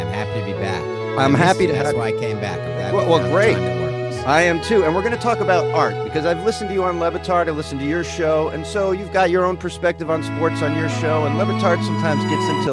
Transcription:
0.00 0.57 G#2 medium
0.00 0.57 G#4 medium
0.00 0.59 B4 soft
0.00 0.14 F#5 medium
0.13 0.56 E5 medium
0.56 2.32 A2 medium
0.56 1.02 F#4 medium
0.56 1.45 A4 medium
0.56 1.87 C#5 medium
1.00 1.44 E4 medium
1.44 2.35 A4 medium
1.44 2.32 A4 medium
2.33 4.19 B2 medium
2.33 4.18 F#4 medium
2.33 2.78 G#4 medium
2.33 4.19 D#5 medium
2.77 4.16 F#4 medium
4.16 5.13 E2 medium
4.16 5.13 G#4 medium
4.16 4.65 G#4 medium
4.16 5.11 G#5 medium
4.63 5.12 B4 medium
5.10 6.09 B2 medium
5.10 6.11 A4 medium
5.10 6.10 A4 soft
5.10 6.08 F#5 medium
6.10 9.82 E2 soft
6.10 9.59 G#4 medium
6.10 7.09 G#4 soft
6.10 7.12 F#5 medium
7.10 9.83 G#4 soft
7.10 9.59 E5 medium
10.05 12.59 A2 medium
10.05 10.92 C#4 medium
10.05 10.93 E4 medium
10.05 11.36 E5 medium
10.90 11.34 B3 medium
10.90 11.77 F#4 medium
11.33 11.76 A3 medium
11.33 11.77 C#6 medium
11.74 12.16 G#3 medium
11.74 12.58 E4 medium
11.74 12.67 B5 loud
12.15 12.57 F#3 medium
12.56 12.67 C#3 medium
12.56 12.67 G#3 medium
12.56 12.67 E4 medium

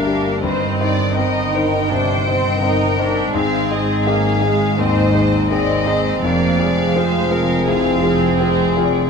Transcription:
0.00 3.29 G1 medium
0.00 0.44 D2 soft
0.00 3.30 G2 medium
0.00 0.38 A#3 soft
0.00 0.45 A#3 soft
0.00 0.07 D4 soft
0.00 0.38 D4 medium
0.00 0.41 D4 medium
0.00 0.07 G4 soft
0.00 0.42 A#4 medium
0.00 0.42 F5 medium
0.07 0.39 D4 soft
0.07 0.39 G4 soft
0.42 0.78 G2 medium
0.42 3.16 D#3 medium
0.42 1.15 C4 medium
0.42 3.16 C4 medium
0.42 0.79 C5 medium
0.42 1.14 D#5 medium
0.81 1.13 D#4 soft
0.81 1.13 C5 soft
0.81 1.17 D5 medium
1.15 1.50 C4 soft
1.15 1.89 D#4 medium
1.15 1.50 D#4 soft
1.15 1.50 C5 soft
1.15 1.53 D#5 medium
1.15 3.33 G5 medium
1.55 1.87 D#4 soft
1.55 1.90 A#4 medium
1.55 1.87 C5 soft
1.91 2.25 C3 medium
1.91 2.26 D4 medium
1.91 2.63 C5 medium
2.27 2.62 C4 medium
2.27 2.59 D#4 soft
2.27 2.59 C5 soft
2.60 2.94 C4 soft
2.60 2.95 D#4 soft
2.60 2.98 D#4 medium
2.60 3.33 A#4 medium
2.60 2.95 C5 soft
2.99 3.35 D4 medium
2.99 3.31 D#4 soft
2.99 3.31 C5 soft
3.33 6.24 G#1 medium
3.33 3.69 G#2 medium
3.33 6.24 G#2 medium
3.33 9.10 C4 medium
3.33 4.07 C4 medium
3.33 6.19 D#4 medium
3.33 4.76 G#4 medium
3.33 3.69 F5 medium
3.70 4.03 D#4 soft
3.70 4.04 G#4 soft
3.70 4.06 D#5 medium
4.05 4.43 A#3 medium
4.05 4.39 C4 soft
4.05 4.39 D#4 soft
4.05 4.39 G#4 medium
4.05 4.77 F5 medium
4.41 4.79 G#3 medium
4.41 4.74 D#4 soft
4.41 4.74 G#4 soft
4.78 5.13 D#2 medium
4.78 5.14 C4 medium
4.78 5.49 C5 medium
4.78 5.51 D#5 medium
5.14 6.22 C4 medium
5.14 5.47 D#4 soft
5.14 5.47 G#4 soft
5.50 5.83 C4 soft
5.50 5.84 D#4 soft
5.50 5.84 G#4 soft
5.50 5.86 D5 medium
5.50 6.22 D#5 medium
5.86 6.19 D#4 soft
5.86 6.20 G#4 medium
5.86 6.23 C5 medium
6.23 9.10 F1 medium
6.23 6.59 F2 medium
6.23 9.10 F2 medium
6.23 6.60 A#3 medium
6.23 9.10 G#4 medium
6.23 6.94 D5 medium
6.23 7.64 F5 medium
6.59 7.68 G#3 medium
6.59 6.91 F4 soft
6.59 6.92 G#4 soft
6.96 7.28 C4 soft
6.96 7.28 F4 soft
6.96 7.28 G#4 medium
6.96 7.32 C5 medium
7.31 7.63 F4 soft
7.31 7.64 G#4 soft
7.31 7.67 A#4 medium
7.66 8.02 C2 medium
7.66 9.10 C4 medium
7.66 8.01 G#4 medium
7.66 8.39 F5 medium
8.03 8.37 F4 soft
8.03 9.10 G#4 medium
8.03 8.36 G#4 soft
8.40 8.73 C4 soft
8.40 8.74 F4 soft
8.40 8.74 G#4 soft
8.40 8.76 C5 medium
8.77 9.10 F4 soft
8.77 9.10 G#4 soft
8.77 9.10 D5 medium

